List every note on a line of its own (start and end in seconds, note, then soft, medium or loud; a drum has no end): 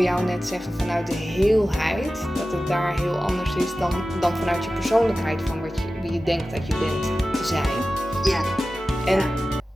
0.00 0.15 A1 medium
0.00 0.16 A3 medium
0.00 0.17 B3 medium
0.00 0.17 D4 medium
0.00 0.16 D4 medium
0.00 0.18 E4 medium
0.00 0.18 G4 medium
0.00 0.46 G4 medium
0.00 0.17 G4 medium
0.17 0.44 A2 medium
0.17 0.32 A3 medium
0.17 0.94 B3 medium
0.17 0.94 D4 medium
0.17 0.33 D4 medium
0.17 0.95 E4 medium
0.17 0.95 G4 medium
0.17 0.33 G4 medium
0.17 closed hi-hat medium
0.34 muted clean electric guitar stroke soft
0.48 muted clean electric guitar stroke soft
0.48 closed hi-hat medium
0.65 0.78 A1 medium
0.65 muted clean electric guitar stroke soft
0.79 1.06 A2 medium
0.79 0.96 A3 medium
0.79 0.96 D4 medium
0.79 0.95 A4 medium
0.79 kick medium
0.79 snare soft
0.79 closed hi-hat medium
0.96 1.10 A3 medium
0.96 1.10 D4 medium
0.96 1.09 A4 medium
1.10 1.37 A1 medium
1.10 1.40 F#4 medium
1.10 snare loud
1.10 closed hi-hat medium
1.28 1.41 A3 medium
1.28 1.41 D4 medium
1.28 1.42 G4 medium
1.42 1.74 C#2 medium
1.42 1.57 A3 medium
1.42 1.58 D4 medium
1.42 1.58 G4 medium
1.42 1.57 G4 medium
1.42 kick medium
1.42 closed hi-hat medium
1.59 1.89 A4 medium
1.59 muted clean electric guitar stroke soft
1.73 2.14 D2 medium
1.73 2.02 A3 medium
1.73 1.92 C4 medium
1.73 2.02 C4 medium
1.73 1.93 D#4 medium
1.73 2.03 D#4 medium
1.73 1.93 F#4 medium
1.73 2.03 F#4 medium
1.73 kick loud
1.73 closed hi-hat medium
2.04 2.20 C4 medium
2.04 2.20 D#4 medium
2.04 2.26 D#4 medium
2.04 2.20 A4 medium
2.04 closed hi-hat medium
2.21 2.34 D#2 medium
2.21 2.88 A3 medium
2.21 2.34 C4 soft
2.21 2.88 C4 medium
2.21 2.34 D#4 medium
2.21 2.88 D#4 medium
2.21 2.34 F#4 medium
2.21 2.88 F#4 medium
2.21 2.68 F#4 medium
2.35 snare loud
2.35 closed hi-hat medium
2.52 2.65 D2 medium
2.52 2.65 C4 medium
2.52 2.65 D#4 medium
2.52 2.66 F#4 medium
2.66 2.93 D3 medium
2.66 2.82 C4 medium
2.66 2.82 D#4 medium
2.66 2.82 F#4 medium
2.66 closed hi-hat medium
2.70 3.01 A4 medium
2.98 3.24 D3 loud
2.98 3.92 F#4 loud
2.98 muted clean electric guitar stroke soft
2.98 kick medium
2.98 closed hi-hat medium
3.15 muted clean electric guitar stroke soft
3.29 3.86 A3 medium
3.29 3.46 C4 medium
3.29 3.87 C4 medium
3.29 3.45 D#4 medium
3.29 3.87 D#4 medium
3.29 3.87 F#4 medium
3.29 3.45 A4 medium
3.29 kick medium
3.29 snare soft
3.29 closed hi-hat medium
3.46 3.58 D2 medium
3.46 3.59 C4 soft
3.46 3.59 D#4 medium
3.46 3.59 A4 medium
3.46 kick medium
3.59 muted clean electric guitar stroke soft
3.59 snare loud
3.59 closed hi-hat medium
3.77 3.89 D2 medium
3.77 3.91 C4 medium
3.77 3.92 D#4 medium
3.77 3.91 F#4 medium
3.91 4.06 F#1 medium
3.91 4.29 A3 medium
3.91 4.06 A3 medium
3.91 4.29 C#4 medium
3.91 4.29 E4 medium
3.91 4.07 E4 medium
3.91 6.06 E4 medium
3.91 4.30 F#4 medium
3.91 4.07 F#4 medium
3.91 kick medium
3.91 closed hi-hat medium
4.08 4.20 F1 medium
4.08 muted clean electric guitar stroke soft
4.08 snare soft
4.23 4.63 F#1 medium
4.23 4.41 A3 medium
4.23 4.42 E4 medium
4.23 4.42 F#4 medium
4.23 closed hi-hat medium
4.39 4.85 A3 medium
4.39 4.86 C#4 medium
4.39 4.86 E4 medium
4.39 4.86 F#4 medium
4.39 snare soft
4.53 4.69 A3 medium
4.53 4.69 E4 medium
4.53 4.69 A4 medium
4.53 closed hi-hat medium
4.70 4.82 G1 medium
4.70 4.83 A3 medium
4.70 4.84 E4 soft
4.70 4.83 F#4 medium
4.85 snare loud
4.85 closed hi-hat medium
5.01 5.14 F#1 medium
5.01 5.14 A3 medium
5.01 5.15 E4 medium
5.01 5.16 F#4 medium
5.15 5.42 F#2 medium
5.15 5.92 A3 medium
5.15 5.31 A3 medium
5.15 5.93 C#4 medium
5.15 5.93 E4 medium
5.15 5.31 E4 medium
5.15 5.93 F#4 medium
5.15 5.31 F#4 medium
5.15 closed hi-hat medium
5.46 5.61 F#1 medium
5.46 muted clean electric guitar stroke soft
5.46 kick medium
5.46 closed hi-hat medium
5.63 muted clean electric guitar stroke soft
5.77 5.92 F#2 medium
5.77 5.94 A3 medium
5.77 5.94 E4 medium
5.77 5.93 A4 medium
5.77 kick medium
5.77 closed hi-hat medium
5.94 6.07 F#1 medium
5.94 6.07 A3 soft
5.94 6.08 E4 medium
5.94 6.07 A4 medium
6.09 6.23 F#2 medium
6.09 muted clean electric guitar stroke soft
6.09 high tom medium
6.25 6.38 D2 medium
6.25 6.38 A3 medium
6.25 6.39 E4 medium
6.25 6.39 F#4 medium
6.39 6.55 A3 medium
6.39 6.55 E4 medium
6.39 6.56 F#4 medium
6.39 mid tom medium
6.57 6.69 F1 medium
6.57 muted clean electric guitar stroke soft
6.57 floor tom medium
6.71 6.97 F#1 medium
6.71 6.90 A3 medium
6.71 6.81 A3 medium
6.71 6.85 A3 loud
6.71 6.82 C#4 medium
6.71 6.90 E4 medium
6.71 6.82 E4 medium
6.71 6.91 F#4 medium
6.71 6.82 F#4 medium
6.71 7.17 F#4 medium
6.71 6.85 A4 loud
6.71 kick loud
6.71 crash loud
6.88 7.34 A3 medium
6.88 7.34 C#4 medium
6.88 7.34 E4 medium
6.88 7.35 F#4 medium
6.88 snare soft
6.88 closed hi-hat soft
7.02 7.28 F#1 medium
7.02 7.17 A3 medium
7.02 7.16 B3 medium
7.02 7.18 E4 medium
7.02 7.18 A4 medium
7.02 7.16 B4 medium
7.02 closed hi-hat medium
7.19 7.32 A3 soft
7.19 7.33 E4 medium
7.19 7.32 F#4 medium
7.19 7.68 A4 loud
7.19 kick loud
7.19 closed hi-hat medium
7.33 7.47 B3 medium
7.33 7.47 B4 medium
7.33 muted clean electric guitar stroke soft
7.33 muted fingered electric bass stroke soft
7.33 snare loud
7.50 7.62 F#2 medium
7.50 7.63 A3 medium
7.50 7.64 E4 medium
7.50 7.64 F#4 medium
7.50 closed hi-hat soft
7.64 8.41 A3 medium
7.64 7.89 C#4 loud
7.64 8.41 C#4 medium
7.64 8.42 E4 medium
7.64 7.80 E4 medium
7.64 8.42 F#4 medium
7.64 7.80 F#4 medium
7.64 7.89 C#5 loud
7.64 8.13 C#5 loud
7.64 kick loud
7.64 open hi-hat medium
7.81 7.93 F#1 medium
7.81 muted clean electric guitar stroke soft
7.81 closed hi-hat medium
7.95 8.10 B3 medium
7.95 8.09 B4 medium
7.95 muted clean electric guitar stroke soft
7.95 closed hi-hat medium
8.12 8.24 F#1 loud
8.12 8.24 A3 medium
8.12 8.25 A4 medium
8.12 8.62 C#5 loud
8.12 muted clean electric guitar stroke medium
8.12 closed hi-hat medium
8.26 8.53 F#2 medium
8.26 8.43 A3 medium
8.26 8.42 E4 loud
8.26 8.42 A4 loud
8.26 kick loud
8.26 closed hi-hat medium
8.43 8.56 A3 medium
8.43 8.55 B3 loud
8.43 8.56 E4 medium
8.43 8.56 A4 medium
8.43 8.56 B4 loud
8.43 snare soft
8.43 closed hi-hat medium
8.58 8.83 A3 medium
8.58 8.83 A4 loud
8.58 8.79 B4 medium
8.58 snare loud
8.74 8.92 A3 medium
8.74 8.88 E4 medium
8.74 8.88 F#4 medium
8.74 closed hi-hat medium
8.78 9.22 A4 medium
8.88 9.15 B1 loud
8.88 9.26 A3 medium
8.88 9.26 C#4 medium
8.88 9.04 D4 medium
8.88 9.27 D4 medium
8.88 9.27 F#4 medium
8.88 9.04 A4 medium
8.88 9.04 C#5 medium
8.88 kick loud
8.88 open hi-hat medium
9.05 muted clean electric guitar stroke soft
9.05 snare soft
9.05 closed hi-hat medium
9.19 9.46 B1 loud
9.19 9.38 D4 medium
9.19 9.39 A4 medium
9.19 9.60 A4 medium
9.19 9.39 C#5 medium
9.19 closed hi-hat medium
9.36 9.60 A3 medium
9.36 9.60 C#4 medium
9.36 9.60 D4 medium
9.36 9.60 F#4 medium
9.36 snare soft
9.36 closed hi-hat soft
9.50 9.60 B1 loud
9.50 9.60 D4 medium
9.50 9.60 A4 medium
9.50 9.60 D5 medium
9.50 closed hi-hat medium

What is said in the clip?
jou net zeggen vanuit de heelheid, dat het daar heel anders is dan, dan vanuit je persoonlijkheid, van wat je, wie je denkt dat je bent te zijn. Ja. En